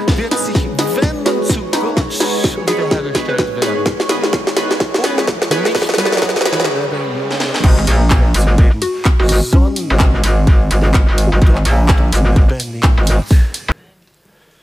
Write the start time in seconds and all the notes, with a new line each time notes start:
Already playing: G#3 G#4 B4
0.08 C#5, kick, snare, riser
0.31 B3 D#4 G#4 B4, snare, open hi-hat
0.55 kick, snare
0.79 B3 D#4 G#4 B4, snare, open hi-hat
1.02 kick, snare
1.26 B3 D#4 F#4 G#4 B4, snare, open hi-hat
1.49 kick, snare
1.73 B3 D#4 G#4 B4, snare, open hi-hat
1.97 kick, snare
2.20 B3 D#4 G#4 B4, snare, open hi-hat
2.44 kick, snare
2.67 B3 D#4 G#4 B4, snare, open hi-hat
2.82 G#4
2.91 kick, snare
3.15 B3 D#4 G#4 B4, kick, snare, open hi-hat
3.29 B4
3.38 kick, snare
3.62 B3 D#4 G#4 B4, snare, open hi-hat
3.86 kick, snare
4.00 snare
4.09 B3 D#4 G#4 B4, snare, open hi-hat
4.23 snare
4.33 kick, snare
4.47 snare
4.57 B3 D#4 G#4 B4, snare, open hi-hat
4.71 snare
4.80 kick, snare
4.94 snare
5.04 B3 D#4 G#4 B4, snare, open hi-hat
5.18 snare
5.27 kick, snare
5.42 snare
5.51 B3 D#4 G#4 B4, snare, open hi-hat
5.65 snare
5.75 B3 D#4 G#4 B4, kick, snare
5.82 snare
5.89 snare
5.94 snare
5.98 B3 D#4 G#4 B4, snare, open hi-hat
6.05 snare
6.12 snare
6.17 snare
6.22 B3 D#4 G#4 B4, kick, snare
6.29 snare
6.36 snare
6.41 snare
6.46 B3 D#4 G#4 B4, snare, open hi-hat
6.53 snare
6.60 snare
6.64 snare
7.31 snare
7.40 snare
7.54 snare
7.64 G#1 G#3 G#4 B4 D#5, kick, crash, ride
7.78 clap
7.87 A#1, open hi-hat, ride
8.10 kick, clap, ride
8.34 G#1, open hi-hat, ride
8.58 kick, ride
8.82 F#4, open hi-hat, ride
9.05 kick, clap, ride
9.20 G#1 F#4
9.29 F#4, open hi-hat, ride
9.53 C#4, kick, ride
9.76 open hi-hat, ride
9.90 G#1
10.00 kick, clap, ride
10.23 G#1, open hi-hat, ride
10.47 kick, ride
10.71 G#1, open hi-hat, ride
10.94 kick, clap, ride
11.08 G#1
11.18 open hi-hat, ride
11.32 G#1
11.42 G#1, kick, ride
11.55 clap
11.65 A#1, open hi-hat, ride
11.88 kick, clap, ride
12.12 G#1, open hi-hat, ride
12.36 kick, ride
12.60 open hi-hat, ride
12.83 kick, clap, ride
12.98 G#1
13.07 open hi-hat, ride
13.31 kick, ride
13.54 open hi-hat, ride
13.68 G#1